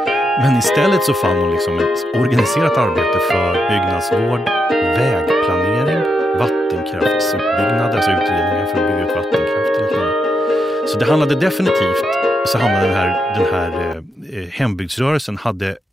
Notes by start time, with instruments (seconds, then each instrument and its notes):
0.06 ukulele F4 G#4 C5 D#5, pedal steel guitar F5 G#5
0.40 ukulele F4 G#4 D#5
0.64 ukulele F4 G#4 C5 D#5, pedal steel guitar G#4 C5
0.98 ukulele F4 G#4 D#5
1.23 ukulele F4 G#4 C5 D#5
1.55 ukulele F4 G#4 D#5
1.79 ukulele F4 G#4 C5 D#5
2.13 ukulele F4 G#4 D#5
2.37 ukulele F4 G#4 A#4 D5, pedal steel guitar A#4 D5
2.71 ukulele F4 G#4 D5
2.85 pedal steel guitar C5
2.95 ukulele F4 G#4 A#4 D5, pedal steel guitar A#4 D#5
3.29 ukulele F4 G#4 D5, pedal steel guitar D5 F5
3.53 ukulele F4 G#4 A#4 D5, pedal steel guitar F5 G#5
3.87 ukulele F4 G#4 D5
4.11 ukulele F4 G#4 A#4 D5
4.18 pedal steel guitar G5
4.46 ukulele F4 G#4 D5, pedal steel guitar D#5 G5
4.69 ukulele D#4 G#4 A#4 D#5, pedal steel guitar A#4 F5
5.03 ukulele D#4 G#4 D#5
5.27 ukulele D#4 G#4 A#4 D#5, pedal steel guitar A#4 D#5
5.60 ukulele D#4 G#4 D#5
5.85 ukulele D#4 G4 A#4 C#5, pedal steel guitar G4 A#4
6.19 ukulele D#4 G4 C#5
6.43 ukulele D#4 G4 A#4 C#5
6.76 ukulele D#4 G4 C#5
7.00 ukulele D#4 G4 G#4 C5
7.06 pedal steel guitar C5 D#5
7.34 ukulele D#4 G#4 C5
7.39 pedal steel guitar C#5 F5
7.58 ukulele D#4 G4 G#4 C5
7.93 ukulele D#4 G#4 C5
7.97 pedal steel guitar D#5 G5
8.16 ukulele D#4 G4 G#4 C5
8.21 pedal steel guitar D#5 G#5
8.51 ukulele D#4 G#4 C5
8.75 ukulele D#4 G4 G#4 C5
9.09 ukulele D#4 G#4 C5
9.32 ukulele D#4 G#4 A#4 C#5, pedal steel guitar A#4 C#5
9.66 ukulele D#4 G#4 C#5
9.90 ukulele D#4 G#4 A#4 C#5, pedal steel guitar A#4 D#5
10.24 ukulele D#4 G#4 C#5
10.48 ukulele D#4 G#4 A#4 C#5
10.83 ukulele D#4 G#4 C#5
11.06 ukulele D#4 G#4 A#4 C#5
11.41 ukulele D#4 G#4 C#5
11.65 ukulele F4 G#4 A#4 C#5, pedal steel guitar A#4 C#5
11.99 ukulele F4 G#4 C#5
12.03 pedal steel guitar C#5 F5
12.23 ukulele F4 G#4 A#4 C#5
12.57 ukulele F4 G#4 C#5, pedal steel guitar D#5
12.61 pedal steel guitar G5
12.81 ukulele F4 G#4 A#4 C#5, pedal steel guitar F5 G5
12.96 pedal steel guitar G#5
13.14 ukulele F4 G#4 C#5
13.38 ukulele F4 G#4 A#4 C#5
13.72 ukulele F4 G#4 C#5